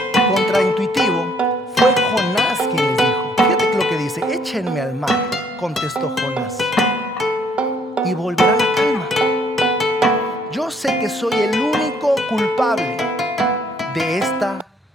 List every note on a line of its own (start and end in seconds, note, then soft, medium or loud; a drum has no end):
0.00 0.14 B3 medium
0.00 0.36 A4 medium
0.00 0.20 C5 loud
0.14 0.97 B3 medium
0.14 0.96 B4 loud
0.14 taiko rim medium
0.14 taiko high medium
0.36 0.54 A4 loud
0.55 2.45 A4 medium
0.59 taiko rim soft
0.97 1.39 C4 medium
0.97 1.83 B4 loud
1.39 1.78 B3 medium
1.77 2.02 C5 loud
1.77 taiko rim medium
1.77 taiko high medium
1.82 2.60 B3 loud
1.96 2.23 B4 loud
2.17 2.43 C5 medium
2.37 2.61 B4 loud
2.60 2.99 C4 medium
2.60 2.78 A4 loud
2.78 3.37 A4 loud
2.98 3.38 B3 medium
2.98 3.80 B4 loud
3.38 4.22 B3 loud
3.38 3.59 A4 medium
3.38 taiko rim medium
3.38 taiko high medium
3.59 5.50 A4 medium
3.81 5.58 B4 medium
3.81 taiko rim soft
4.22 4.65 C4 medium
4.67 5.09 B3 medium
5.08 5.95 B3 medium
5.08 5.38 E5 medium
5.08 taiko rim medium
5.08 taiko high medium
5.32 5.82 F5 medium
5.76 7.25 E5 loud
5.96 6.37 C4 medium
6.17 6.65 C5 medium
6.37 6.77 B3 medium
6.59 6.78 B4 medium
6.72 6.85 C5 medium
6.77 7.59 B3 loud
6.77 8.56 B4 medium
6.77 taiko rim medium
6.77 taiko high medium
7.17 8.38 A4 medium
7.17 taiko rim soft
7.58 7.99 C4 medium
7.97 8.39 B3 medium
8.38 9.22 B3 loud
8.38 8.76 A4 loud
8.38 taiko rim medium
8.38 taiko high medium
8.59 9.10 B4 loud
8.77 9.00 A4 loud
8.81 taiko high soft
9.00 9.16 F4 loud
9.11 9.58 B4 medium
9.16 9.80 A4 loud
9.21 9.63 C4 medium
9.58 10.01 B3 medium
9.58 11.36 B4 medium
9.80 11.31 A4 medium
10.02 10.87 B3 loud
10.02 12.28 E4 medium
10.02 taiko rim medium
10.02 taiko high medium
10.87 11.31 C4 medium
10.87 12.77 F4 medium
10.87 taiko high soft
11.32 11.73 B3 medium
11.32 12.38 A4 medium
11.53 11.79 B4 medium
11.73 12.58 B3 medium
11.73 12.23 C5 medium
11.73 taiko rim medium
11.73 taiko high soft
12.17 13.95 B4 medium
12.38 14.28 A4 medium
12.58 12.99 C4 medium
12.77 13.05 F4 medium
12.99 13.38 B3 medium
12.99 13.25 E4 medium
13.19 13.44 F4 medium
13.38 14.20 B3 medium
13.38 13.79 E4 medium
13.38 taiko rim soft
13.38 taiko high soft
13.79 14.06 E4 medium
13.79 taiko high soft
14.00 14.28 F4 medium
14.21 14.60 C4 medium
14.21 14.61 E4 medium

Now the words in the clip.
contraintuitivo, fue Jonás quien les dijo, fíjate lo que dice, échenme al mar, contestó Jonás y volverá la calma. Yo sé que soy el único culpable de esta